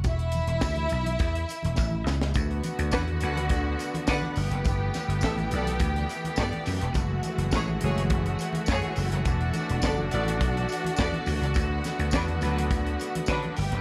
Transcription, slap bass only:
\new Staff \with { instrumentName = "Slap bass" } { \clef bass \time 4/4 \key d \lydian \tempo 4 = 104 e,,8. e,,16 d,8 b,,8 e,8 r16 e,,16 a,,8 cis,8 | d,8 r16 d,16 e,8 d,8 d,8 r8 d16 r16 g,,16 fis,,16 | g,,8 r16 g,,16 a,,8 b,,8 d,8 r8 g,16 r16 fis,16 e,,16 | fis,,8 r16 fis,,16 a,,8 fis,,8 fis,,8 r8 fis,16 r16 fis,,16 fis,,16 |
e,,8 r16 e,,16 fis,,8 a,,8 b,,8 r8 e,16 r16 d,16 cis,16 | d,8 r16 d,16 e,8 d,8 d,8 r8 d16 r16 g,,16 fis,,16 | }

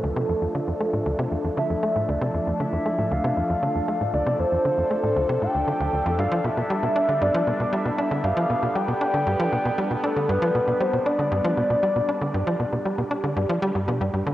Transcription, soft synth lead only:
\new Staff \with { instrumentName = "Soft synth lead" } { \time 4/4 \key g \mixolydian \tempo 4 = 117 a'2~ a'8 r8 e''4 | d''4 e''4 f''2 | d''8 c''2 g''4. | f''8 e''4. d''4 e''4 |
f''4 g''2~ g''8 a'8 | b'4 c''8 d''2~ d''8~ | d''2. r4 | }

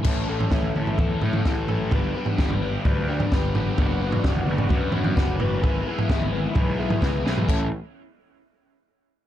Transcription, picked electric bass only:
\new Staff \with { instrumentName = "Picked electric bass" } { \clef bass \time 4/4 \key a \major \tempo 4 = 130 a,,4 a,,8 a,,8 e,8 a,8 a,,4 | g,,8 r8 g,,4 d,4 g,,4 | fis,,4 fis,,8 fis,,8 fis,8 fis,8 fis,,4 | gis,,8 r8 gis,,4 b,,4 cis,8 b,,8 |
a,,8 r2. r8 | }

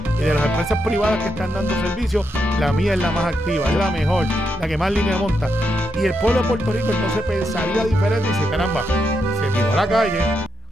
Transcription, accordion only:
\new Staff \with { instrumentName = "Accordion" } { \time 4/4 \key g \mixolydian \tempo 4 = 183 c''8 d''8 e''8 g''4 f''8 e''8 e''8 | c''4. r2 r8 | a'8 b'8 b'8 c''8 b'8 d''8 f''8 g''8~ | g''4. r2 r8 |
b'8 c''4. c''8 e''8 e''8 d''8 | c''2.~ c''8 r8 | <d' a'>4 <g' b'>4 <g' b'>4 <g' c''>4 | <g' b'>4 <b' d''>4 <d'' f''>4. r8 | }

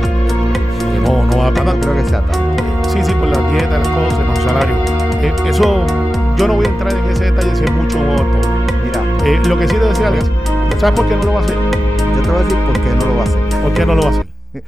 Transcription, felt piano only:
\new Staff \with { instrumentName = "Felt piano" } { \time 4/4 \key bes \minor \tempo 4 = 118 f'8 bes8 r8 f'8 bes8 f'8 f'8 bes8 | r8 ges'8 bes8 ges'8 ges'8 bes8 r8 ges'8 | bes8 ges'8 ges'8 bes8 r8 ges'8 bes8 ges'8 | bes8 f'8 bes8 bes8 r8 f'8 bes8 f'8 |
bes8 bes8 r8 f'8 bes8 f'8 bes8 bes8 | r8 ees'8 aes8 ees'8 aes8 aes8 r8 ees'8 | aes8 ees'8 aes8 aes8 r8 ees'8 aes8 ees'8 | }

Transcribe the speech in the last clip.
Pues, porque no, no va a para No creo que sea tanto. Eh, sí, sí, por las dietas, las cosas, más su salario. Eh, eso, yo no voy a entrar en ese detalle si es mucho o es poco. Mira. Eh, lo que sí te decía Alex, ¿sabes por qué no lo va a hacer? Yo te voy a decir por qué no lo va a hacer. ¿Por qué no lo va a hacer?